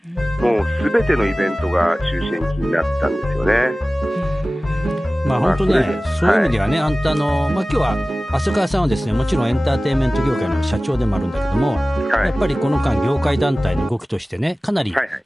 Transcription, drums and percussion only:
0.17 darbuka dum medium
0.39 darbuka tek medium
0.59 darbuka tek medium
0.70 darbuka tek soft
0.80 darbuka tek medium
1.00 darbuka dum medium
1.20 darbuka tek medium
1.39 darbuka tek medium
1.58 darbuka tek medium
1.80 darbuka tek medium
1.91 darbuka tek soft
2.00 darbuka tek medium
2.00 darbuka dum medium
2.21 darbuka tek medium
2.31 darbuka tek soft
2.41 darbuka dum loud
2.52 darbuka tek soft
2.63 darbuka tek medium
2.73 darbuka tek soft
2.82 darbuka tek medium
3.03 darbuka tek medium
3.23 darbuka dum loud
3.44 darbuka tek medium
3.62 darbuka tek medium
3.81 darbuka tek medium
4.03 darbuka tek medium
4.13 darbuka tek soft
4.23 darbuka tek medium
4.23 darbuka dum medium
4.44 darbuka tek medium
4.54 darbuka tek soft
4.63 darbuka dum medium
4.74 darbuka tek soft
4.85 darbuka tek medium
5.05 darbuka tek medium
5.26 darbuka tek medium
5.46 darbuka dum medium
5.67 darbuka tek medium
5.86 darbuka tek medium
6.05 darbuka tek medium
6.27 darbuka tek medium
6.37 darbuka tek soft
6.47 darbuka tek medium
6.47 darbuka dum medium
6.68 darbuka tek medium
6.87 darbuka dum medium
6.98 darbuka tek soft
7.09 darbuka tek medium
7.20 darbuka tek soft
7.29 darbuka tek medium
7.69 darbuka dum medium
7.79 darbuka tek soft
7.90 darbuka tek soft
8.00 darbuka tek soft
8.09 darbuka tek medium
8.28 darbuka tek medium
8.39 darbuka tek soft
8.50 darbuka tek medium
8.60 darbuka tek soft
8.70 darbuka dum soft
8.81 darbuka dum medium
8.92 darbuka tek medium
9.02 darbuka tek medium
13.57 darbuka dum medium
13.67 darbuka tek soft
13.78 darbuka tek medium

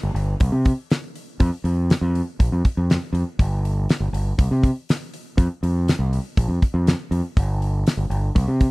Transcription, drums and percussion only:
0.16 open hi-hat medium
0.40 kick loud
0.40 open hi-hat medium
0.65 kick medium
0.65 open hi-hat medium
0.90 snare loud
0.90 open hi-hat medium
1.16 open hi-hat medium
1.40 kick loud
1.40 open hi-hat medium
1.65 open hi-hat soft
1.90 snare loud
1.90 open hi-hat medium
2.15 open hi-hat soft
2.40 kick loud
2.40 open hi-hat medium
2.65 kick medium
2.65 open hi-hat soft
2.90 snare loud
2.90 open hi-hat medium
3.15 open hi-hat soft
3.39 kick loud
3.39 open hi-hat medium
3.65 open hi-hat medium
3.89 snare loud
3.89 open hi-hat medium
4.14 open hi-hat medium
4.39 kick loud
4.39 open hi-hat medium
4.63 kick medium
4.63 open hi-hat medium
4.89 snare loud
4.89 open hi-hat medium
5.14 open hi-hat medium
5.38 kick loud
5.38 open hi-hat medium
5.63 open hi-hat medium
5.88 snare loud
5.88 open hi-hat medium
6.13 open hi-hat medium
6.37 kick loud
6.37 open hi-hat medium
6.62 kick medium
6.62 open hi-hat soft
6.87 snare loud
6.87 open hi-hat medium
7.12 open hi-hat medium
7.37 kick loud
7.37 open hi-hat medium
7.62 open hi-hat soft
7.87 snare loud
7.87 open hi-hat medium
8.11 open hi-hat medium
8.36 kick loud
8.36 open hi-hat medium
8.61 kick medium
8.61 open hi-hat medium

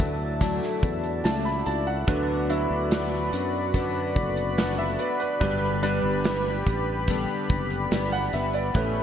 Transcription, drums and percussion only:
0.00 kick medium
0.00 closed hi-hat medium
0.41 kick medium
0.41 closed hi-hat medium
0.63 snare soft
0.83 kick medium
0.83 closed hi-hat medium
1.03 closed hi-hat soft
1.25 snare medium
1.25 closed hi-hat medium
1.66 closed hi-hat soft
2.08 kick loud
2.08 closed hi-hat medium
2.50 closed hi-hat medium
2.91 snare loud
2.91 closed hi-hat medium
3.33 closed hi-hat medium
3.74 kick medium
3.74 closed hi-hat medium
4.16 kick medium
4.16 closed hi-hat medium
4.37 closed hi-hat soft
4.58 snare medium
4.58 closed hi-hat medium
4.99 closed hi-hat medium
5.20 closed hi-hat soft
5.41 kick loud
5.41 closed hi-hat medium
5.83 closed hi-hat medium
6.25 snare loud
6.25 closed hi-hat medium
6.66 kick medium
6.66 closed hi-hat medium
7.08 kick medium
7.08 closed hi-hat medium
7.49 kick medium
7.49 closed hi-hat medium
7.70 closed hi-hat soft
7.92 snare medium
7.92 closed hi-hat medium
8.33 closed hi-hat soft
8.53 closed hi-hat soft
8.74 kick loud
8.74 closed hi-hat medium

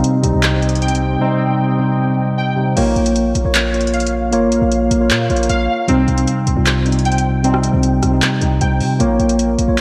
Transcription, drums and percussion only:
0.04 closed hi-hat medium
0.24 closed hi-hat medium
0.43 clap loud
0.43 closed hi-hat medium
0.62 closed hi-hat soft
0.69 closed hi-hat medium
0.75 closed hi-hat medium
0.82 closed hi-hat medium
0.88 closed hi-hat medium
0.95 closed hi-hat medium
2.77 closed hi-hat medium
2.77 crash medium
2.96 closed hi-hat soft
3.06 closed hi-hat medium
3.16 closed hi-hat medium
3.35 closed hi-hat medium
3.55 clap loud
3.55 closed hi-hat medium
3.74 closed hi-hat soft
3.81 closed hi-hat medium
3.87 closed hi-hat medium
3.94 closed hi-hat medium
4.00 closed hi-hat medium
4.07 closed hi-hat medium
4.33 closed hi-hat medium
4.52 closed hi-hat medium
4.72 closed hi-hat medium
4.91 closed hi-hat medium
5.10 clap loud
5.10 closed hi-hat medium
5.30 closed hi-hat soft
5.36 closed hi-hat medium
5.43 closed hi-hat medium
5.49 closed hi-hat medium
5.88 closed hi-hat medium
6.08 closed hi-hat soft
6.18 closed hi-hat medium
6.27 closed hi-hat medium
6.47 closed hi-hat medium
6.66 clap loud
6.66 closed hi-hat medium
6.86 closed hi-hat soft
6.92 closed hi-hat medium
6.99 closed hi-hat medium
7.05 closed hi-hat medium
7.12 closed hi-hat medium
7.18 closed hi-hat medium
7.44 closed hi-hat medium
7.54 cross-stick medium
7.63 closed hi-hat medium
7.83 closed hi-hat medium
8.03 cross-stick medium
8.03 closed hi-hat medium
8.22 clap loud
8.22 closed hi-hat medium
8.41 closed hi-hat medium
8.61 closed hi-hat medium
8.80 open hi-hat medium
9.00 closed hi-hat medium
9.20 closed hi-hat soft
9.29 closed hi-hat medium
9.39 closed hi-hat medium
9.59 closed hi-hat medium

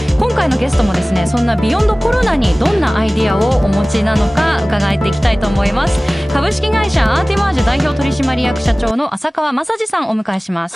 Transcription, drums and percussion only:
0.08 kick loud
0.08 closed hi-hat medium
0.19 muted conga medium
0.19 high conga medium
0.30 closed hi-hat medium
0.41 closed hi-hat soft
0.51 closed hi-hat medium
0.51 muted conga soft
0.51 high conga medium
0.51 low conga loud
0.72 kick loud
0.72 open hi-hat medium
0.72 muted conga medium
0.84 high conga medium
0.94 snare loud
0.94 closed hi-hat medium
1.05 muted conga medium
1.15 closed hi-hat medium
1.15 high conga medium
1.26 muted conga medium
1.37 closed hi-hat medium
1.58 muted conga medium
1.58 high conga medium
1.70 closed hi-hat medium
1.79 kick loud
1.79 closed hi-hat medium
1.79 muted conga medium
1.91 high conga medium
2.01 closed hi-hat medium
2.12 kick medium
2.12 closed hi-hat soft
2.12 muted conga soft
2.22 closed hi-hat medium
2.22 high conga medium
2.22 low conga loud
2.33 muted conga medium
2.44 kick loud
2.44 open hi-hat medium
2.55 high conga medium
2.65 snare loud
2.65 closed hi-hat medium
2.65 muted conga soft
2.87 closed hi-hat medium
2.87 muted conga medium
2.87 high conga medium
3.09 closed hi-hat medium
3.19 closed hi-hat soft
3.19 muted conga medium
3.30 high conga medium
3.41 closed hi-hat medium
3.41 muted conga medium
3.51 kick loud
3.51 closed hi-hat medium
3.62 muted conga medium
3.62 high conga loud
3.73 closed hi-hat soft
3.84 closed hi-hat soft
3.84 muted conga medium
3.93 closed hi-hat medium
3.93 high conga medium
3.93 low conga medium
4.16 kick loud
4.16 open hi-hat medium
4.16 muted conga medium
4.26 high conga loud
4.37 snare loud
4.37 closed hi-hat medium
4.37 muted conga medium
4.58 closed hi-hat medium
4.58 high conga medium
4.70 muted conga medium
4.80 closed hi-hat medium
4.90 muted conga medium
5.01 high conga medium
5.13 closed hi-hat medium
5.23 kick loud
5.23 closed hi-hat medium
5.23 muted conga soft
5.33 high conga medium
5.43 closed hi-hat medium
5.43 muted conga medium
5.55 kick medium
5.55 closed hi-hat soft
5.65 closed hi-hat medium
5.65 high conga medium
5.65 low conga medium
5.77 muted conga soft
5.87 kick loud
5.87 open hi-hat medium
5.98 muted conga medium
5.98 high conga medium
6.08 snare loud
6.08 closed hi-hat medium
6.29 closed hi-hat medium
6.29 muted conga soft
6.29 high conga medium
6.51 closed hi-hat medium
6.51 muted conga medium
6.73 high conga medium
6.84 closed hi-hat medium
6.84 muted conga soft
6.94 kick loud
6.94 closed hi-hat medium
7.05 muted conga medium
7.05 high conga medium
7.16 closed hi-hat medium
7.27 closed hi-hat soft
7.37 closed hi-hat medium
7.37 muted conga medium
7.37 high conga medium
7.37 low conga medium
7.58 kick loud
7.58 open hi-hat loud
7.58 muted conga medium
7.69 high conga medium
7.80 snare loud
7.80 closed hi-hat medium
7.92 muted conga medium
8.01 closed hi-hat medium
8.01 high conga medium
8.12 muted conga medium
8.23 closed hi-hat medium
8.44 muted conga soft
8.44 high conga medium
8.56 closed hi-hat medium
8.66 kick loud
8.66 closed hi-hat medium
8.66 muted conga medium
8.78 high conga medium
8.87 closed hi-hat medium

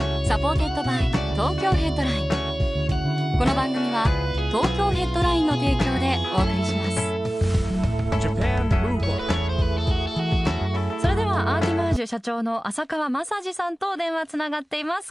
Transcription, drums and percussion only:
0.26 kick medium
0.26 open hi-hat medium
0.42 closed hi-hat soft
0.55 kick medium
0.55 closed hi-hat medium
0.84 closed hi-hat medium
1.00 kick medium
1.00 closed hi-hat soft
1.13 snare loud
1.13 closed hi-hat medium
1.42 open hi-hat medium
1.60 snare soft
1.72 kick loud
1.72 closed hi-hat medium
1.88 closed hi-hat soft
2.02 closed hi-hat medium
2.18 closed hi-hat soft
2.31 snare loud
2.31 closed hi-hat medium
2.60 kick medium
2.60 open hi-hat medium
2.89 kick medium
2.89 closed hi-hat medium
3.18 closed hi-hat medium
3.34 kick medium
3.46 snare loud
3.46 closed hi-hat medium
3.63 closed hi-hat soft
3.76 open hi-hat medium
4.05 kick loud
4.05 closed hi-hat medium
4.34 closed hi-hat medium
4.63 snare loud
4.63 closed hi-hat medium
4.92 kick medium
4.92 open hi-hat medium
5.09 closed hi-hat soft
5.22 kick medium
5.22 closed hi-hat medium
5.51 closed hi-hat medium
5.67 kick medium
5.67 closed hi-hat soft
5.80 snare loud
5.80 closed hi-hat medium
6.09 open hi-hat medium
6.38 kick loud
6.38 snare medium
6.38 closed hi-hat medium
6.54 closed hi-hat soft
6.67 snare medium
6.67 closed hi-hat medium
6.83 snare medium
6.83 closed hi-hat soft
6.97 closed hi-hat medium
6.97 high tom medium
7.25 closed hi-hat medium
7.25 high tom medium
7.41 mid tom medium
7.54 kick medium
7.54 closed hi-hat medium
7.54 mid tom medium
7.84 closed hi-hat medium
7.84 mid tom medium
7.99 mid tom medium
8.12 closed hi-hat medium
8.12 mid tom medium
8.28 closed hi-hat soft
8.41 closed hi-hat medium
8.41 floor tom medium
8.57 floor tom medium
8.71 kick loud
8.71 closed hi-hat medium
9.00 closed hi-hat medium
9.29 snare loud
9.29 closed hi-hat medium
9.59 kick medium
9.59 open hi-hat medium
9.87 kick medium
9.87 closed hi-hat medium
10.16 closed hi-hat medium
10.32 kick medium
10.32 closed hi-hat soft
10.45 snare loud
10.45 closed hi-hat medium
10.75 open hi-hat medium
11.04 kick loud
11.04 closed hi-hat medium
11.20 closed hi-hat soft
11.33 closed hi-hat medium
11.62 snare loud
11.62 closed hi-hat medium
11.91 kick medium
11.91 open hi-hat medium

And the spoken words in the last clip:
supported by 東京ヘッドライン。この番組は東京ヘッドラインの提供でお送りします。Japan Move Up それではアーティマージュ社長の浅川正治さんと電話つながっています。